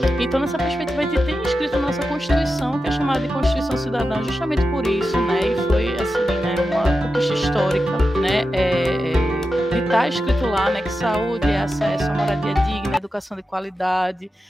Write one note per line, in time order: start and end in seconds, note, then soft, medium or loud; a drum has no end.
0.00 0.58 F3 medium
0.00 1.26 C4 medium
0.00 0.72 D4 medium
0.00 0.17 G4 medium
0.00 0.61 C5 medium
0.00 djembe tone medium
0.00 djembe bass medium
0.18 1.30 G4 medium
0.32 djembe slap medium
0.46 1.02 F4 medium
0.59 1.86 F3 medium
0.59 0.72 F5 medium
0.59 djembe tone medium
0.75 djembe slap soft
0.87 1.17 D5 medium
0.87 djembe slap medium
1.02 1.72 F4 medium
1.02 djembe slap soft
1.15 1.45 C5 medium
1.15 djembe slap soft
1.15 djembe tone medium
1.15 djembe bass medium
1.31 2.72 G4 medium
1.31 djembe slap soft
1.44 2.76 A4 medium
1.44 1.74 B4 medium
1.44 djembe slap medium
1.61 djembe slap soft
1.72 2.51 F4 medium
1.72 2.02 C5 medium
1.72 djembe tone medium
1.88 2.34 F3 medium
2.01 3.20 C5 medium
2.01 2.14 D5 medium
2.01 djembe slap medium
2.17 djembe slap soft
2.29 2.85 D3 medium
2.29 3.18 E5 medium
2.29 djembe tone medium
2.29 djembe bass medium
2.45 3.07 E4 medium
2.45 djembe slap soft
2.59 djembe slap medium
2.73 3.29 D4 medium
2.73 djembe slap soft
2.86 3.48 D3 medium
2.86 djembe tone medium
3.01 4.52 F4 medium
3.15 3.41 D5 medium
3.15 djembe slap medium
3.29 3.57 D4 medium
3.43 4.25 E5 medium
3.43 djembe tone medium
3.43 djembe bass medium
3.58 5.26 D4 medium
3.58 djembe slap soft
3.71 4.14 C3 medium
3.71 djembe slap medium
4.00 5.80 C4 medium
4.00 djembe slap soft
4.00 djembe tone medium
4.15 4.62 C3 medium
4.28 5.70 G4 medium
4.28 djembe slap medium
4.44 djembe slap soft
4.57 5.13 F3 medium
4.57 djembe tone medium
4.57 djembe bass medium
4.85 5.00 G4 medium
4.85 djembe slap medium
5.01 5.57 F4 medium
5.01 5.15 A4 medium
5.13 6.42 F3 medium
5.13 5.30 F4 medium
5.13 djembe tone medium
5.28 5.43 G4 medium
5.28 5.99 A4 medium
5.28 djembe slap soft
5.42 5.72 B4 medium
5.42 djembe slap medium
5.57 6.28 F4 medium
5.57 djembe slap soft
5.70 6.01 C5 medium
5.70 djembe slap soft
5.70 djembe tone medium
5.70 djembe bass medium
5.85 7.28 G4 medium
5.85 djembe slap soft
5.99 7.31 A4 medium
5.99 6.16 A4 medium
5.99 djembe slap medium
6.15 6.27 B4 medium
6.15 djembe slap soft
6.28 7.07 F4 medium
6.28 6.58 D5 loud
6.28 djembe tone medium
6.43 6.91 F3 medium
6.57 7.76 C5 medium
6.57 6.71 C5 medium
6.57 djembe slap medium
6.72 6.78 E5 medium
6.72 djembe slap soft
6.85 7.41 D3 medium
6.85 7.15 D5 medium
6.85 djembe tone medium
6.85 djembe bass medium
7.01 7.64 E4 medium
7.15 7.30 B4 medium
7.29 7.86 D4 medium
7.29 7.56 A4 medium
7.42 8.05 D3 medium
7.42 djembe tone medium
7.58 9.09 F4 medium
7.58 7.72 C5 medium
7.58 djembe slap soft
7.71 7.84 B4 medium
7.71 djembe slap medium
7.86 8.15 D4 medium
7.86 djembe slap soft
7.99 8.15 A4 medium
7.99 djembe slap soft
7.99 djembe tone medium
7.99 djembe bass medium
8.15 9.83 D4 medium
8.15 8.68 G4 medium
8.15 djembe slap soft
8.28 8.71 C3 medium
8.28 djembe slap medium
8.44 djembe slap soft
8.57 10.37 C4 medium
8.57 djembe tone medium
8.72 9.19 C3 medium
8.85 9.29 G4 medium
8.85 djembe slap medium
9.14 9.70 F3 medium
9.14 9.53 A4 medium
9.14 djembe tone medium
9.14 djembe bass medium
9.30 10.43 G4 medium
9.43 djembe slap medium
9.52 9.91 B4 medium
9.58 10.14 F4 medium
9.71 10.99 F3 medium
9.71 djembe tone medium
9.86 10.56 A4 medium
9.86 djembe slap soft
9.90 10.30 C5 medium
10.15 10.85 F4 medium
10.15 djembe slap soft
10.28 10.68 D5 medium
10.28 djembe slap soft
10.28 djembe tone medium
10.28 djembe bass medium
10.43 11.85 G4 medium
10.43 djembe slap soft
10.57 11.89 A4 medium
10.57 djembe slap medium
10.66 11.20 C5 medium
10.73 djembe slap soft
10.85 11.64 F4 medium
10.85 djembe tone medium
11.00 11.48 F3 medium
11.14 12.32 C5 medium
11.14 djembe slap medium
11.30 djembe slap soft
11.42 11.98 D3 medium
11.42 11.81 D5 medium
11.42 djembe tone medium
11.42 djembe bass soft
11.58 12.21 E4 medium
11.72 djembe slap medium
11.81 12.20 E5 medium
11.86 12.42 D4 medium
11.86 djembe slap soft
11.99 12.62 D3 medium
11.99 djembe slap soft
11.99 djembe tone medium
12.15 12.97 F4 medium
12.15 12.58 F5 medium
12.28 djembe slap medium
12.43 12.71 D4 medium
12.43 djembe slap soft
12.56 12.91 G5 medium
12.56 djembe tone medium
12.56 djembe bass medium
12.71 12.97 D4 medium
12.85 12.97 C3 medium
12.85 djembe slap medium
12.94 12.97 A5 loud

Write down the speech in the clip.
Então, nessa perspectiva, a gente tem escrito nossa Constituição, que é chamada de Constituição Cidadã, justamente por isso, né? E foi, assim, né? Uma conquista histórica, né? É, é, de estar tá escrito lá, né, que saúde é acesso a moradia digna, educação de qualidade,